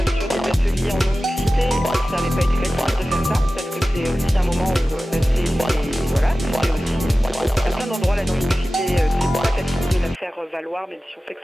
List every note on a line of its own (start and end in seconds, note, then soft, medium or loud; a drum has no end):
0.00 0.50 C3 medium
0.00 0.50 A3 medium
0.00 0.50 F4 loud
0.00 swell medium
0.07 kick loud
0.07 snare loud
0.07 closed hi-hat medium
0.07 tambourine medium
0.20 snare loud
0.20 closed hi-hat soft
0.20 tambourine medium
0.30 0.52 F1 loud
0.30 snare loud
0.30 open hi-hat medium
0.30 tambourine medium
0.44 snare loud
0.44 closed hi-hat soft
0.44 tambourine medium
0.54 0.89 E1 loud
0.54 8.00 E3 medium
0.54 4.25 B3 medium
0.54 8.00 G4 medium
0.54 kick loud
0.54 closed hi-hat medium
0.54 ride medium
0.54 tambourine medium
0.54 shaker medium
0.67 closed hi-hat soft
0.67 shaker soft
0.77 open hi-hat loud
0.77 tambourine medium
0.90 1.12 E1 medium
0.90 closed hi-hat soft
0.90 shaker medium
1.00 kick loud
1.00 snare loud
1.00 closed hi-hat medium
1.00 ride medium
1.00 tambourine medium
1.00 shaker medium
1.14 closed hi-hat soft
1.14 shaker soft
1.24 1.69 G5 medium
1.24 open hi-hat medium
1.24 tambourine medium
1.37 1.82 E1 loud
1.37 snare medium
1.37 closed hi-hat medium
1.37 shaker medium
1.47 kick loud
1.47 closed hi-hat medium
1.47 ride medium
1.47 tambourine medium
1.47 shaker medium
1.61 closed hi-hat medium
1.61 shaker soft
1.71 1.87 B5 medium
1.71 open hi-hat loud
1.71 tambourine medium
1.85 2.06 E1 medium
1.85 snare soft
1.85 shaker medium
1.94 2.61 D6 medium
1.94 kick loud
1.94 snare loud
1.94 closed hi-hat medium
1.94 ride medium
1.94 tambourine medium
1.94 shaker medium
2.08 2.40 E1 loud
2.08 closed hi-hat soft
2.08 shaker soft
2.18 open hi-hat medium
2.31 snare medium
2.31 shaker medium
2.41 2.76 E1 loud
2.41 kick loud
2.41 closed hi-hat medium
2.41 ride medium
2.41 tambourine medium
2.41 shaker medium
2.55 shaker soft
2.65 open hi-hat loud
2.65 tambourine medium
2.78 3.00 E1 loud
2.78 closed hi-hat soft
2.78 shaker medium
2.88 kick loud
2.88 snare loud
2.88 closed hi-hat medium
2.88 ride medium
2.88 tambourine medium
2.88 shaker medium
3.01 3.23 E1 medium
3.01 closed hi-hat soft
3.01 shaker soft
3.12 3.20 D6 medium
3.12 open hi-hat medium
3.12 tambourine medium
3.24 3.46 D2 loud
3.24 3.31 D6 medium
3.24 closed hi-hat soft
3.24 shaker medium
3.35 kick loud
3.35 closed hi-hat medium
3.35 ride medium
3.35 tambourine medium
3.35 shaker medium
3.49 closed hi-hat medium
3.49 shaker soft
3.58 open hi-hat loud
3.58 tambourine medium
3.71 snare soft
3.71 shaker medium
3.81 kick loud
3.81 snare loud
3.81 closed hi-hat medium
3.81 ride medium
3.81 tambourine medium
3.81 shaker medium
3.95 4.27 E1 loud
3.95 closed hi-hat soft
3.95 shaker soft
4.05 open hi-hat loud
4.05 tambourine medium
4.19 snare soft
4.19 shaker medium
4.29 4.64 E1 loud
4.29 10.16 A3 medium
4.29 kick loud
4.29 closed hi-hat medium
4.29 ride medium
4.29 tambourine medium
4.29 shaker medium
4.42 closed hi-hat soft
4.42 shaker soft
4.52 open hi-hat loud
4.52 tambourine medium
4.66 4.87 E1 medium
4.66 closed hi-hat soft
4.66 shaker medium
4.75 kick loud
4.75 snare loud
4.75 closed hi-hat medium
4.75 ride medium
4.75 tambourine medium
4.75 shaker medium
4.89 closed hi-hat soft
4.89 shaker soft
4.99 open hi-hat loud
4.99 tambourine medium
5.13 5.57 E1 loud
5.13 snare medium
5.13 closed hi-hat soft
5.13 shaker medium
5.22 kick loud
5.22 closed hi-hat medium
5.22 ride medium
5.22 tambourine medium
5.22 shaker medium
5.36 closed hi-hat medium
5.36 shaker soft
5.46 open hi-hat loud
5.46 tambourine medium
5.60 5.81 E1 medium
5.60 snare soft
5.60 shaker medium
5.69 kick loud
5.69 snare loud
5.69 closed hi-hat medium
5.69 ride medium
5.69 tambourine medium
5.69 shaker medium
5.83 6.15 E1 loud
5.83 closed hi-hat soft
5.83 shaker soft
5.93 open hi-hat medium
5.93 open hi-hat loud
6.06 snare medium
6.06 shaker medium
6.16 6.51 E1 medium
6.16 kick loud
6.16 closed hi-hat medium
6.16 ride medium
6.16 tambourine medium
6.16 shaker medium
6.29 shaker soft
6.40 open hi-hat loud
6.40 tambourine medium
6.53 6.75 E1 loud
6.53 closed hi-hat soft
6.53 shaker medium
6.63 kick loud
6.63 snare loud
6.63 closed hi-hat medium
6.63 ride medium
6.63 tambourine medium
6.63 shaker medium
6.76 6.98 E1 loud
6.76 closed hi-hat soft
6.76 shaker soft
6.87 open hi-hat loud
6.87 tambourine medium
7.00 7.21 E1 medium
7.00 closed hi-hat medium
7.00 shaker medium
7.10 kick loud
7.10 closed hi-hat medium
7.10 ride medium
7.10 tambourine medium
7.10 shaker medium
7.24 7.32 E1 medium
7.24 closed hi-hat soft
7.24 shaker soft
7.33 7.55 E1 loud
7.33 open hi-hat loud
7.33 tambourine medium
7.47 kick medium
7.47 snare soft
7.47 shaker medium
7.57 7.79 E1 loud
7.57 kick loud
7.57 snare loud
7.57 closed hi-hat medium
7.57 ride medium
7.57 tambourine medium
7.57 shaker medium
7.71 closed hi-hat soft
7.71 shaker soft
7.80 open hi-hat loud
7.80 tambourine medium
7.94 snare soft
7.94 shaker medium
8.04 8.39 F1 medium
8.04 10.16 C3 medium
8.04 10.16 F4 loud
8.04 kick loud
8.04 closed hi-hat medium
8.04 ride medium
8.04 tambourine medium
8.04 shaker medium
8.17 closed hi-hat soft
8.17 shaker soft
8.27 open hi-hat loud
8.27 tambourine medium
8.41 8.62 F1 medium
8.41 closed hi-hat soft
8.41 shaker medium
8.51 kick loud
8.51 snare loud
8.51 closed hi-hat medium
8.51 ride medium
8.51 tambourine medium
8.51 shaker medium
8.64 closed hi-hat soft
8.64 shaker soft
8.74 9.19 G5 medium
8.74 open hi-hat medium
8.74 tambourine medium
8.87 9.32 F1 medium
8.87 snare medium
8.87 closed hi-hat soft
8.87 shaker medium
8.97 kick loud
8.97 closed hi-hat medium
8.97 ride medium
8.97 tambourine medium
8.97 shaker medium
9.11 closed hi-hat soft
9.11 shaker soft
9.21 9.37 B5 medium
9.21 open hi-hat loud
9.21 tambourine medium
9.35 9.56 F1 loud
9.35 snare soft
9.35 shaker medium
9.44 kick loud
9.44 snare loud
9.44 closed hi-hat medium
9.44 ride medium
9.44 tambourine medium
9.44 shaker medium
9.58 9.90 F1 loud
9.58 closed hi-hat soft
9.58 shaker soft
9.68 open hi-hat medium
9.82 snare soft
9.82 shaker medium
9.91 10.16 F1 loud
9.91 kick loud
9.91 closed hi-hat medium
9.91 ride medium
9.91 tambourine medium
9.91 shaker medium
10.05 shaker soft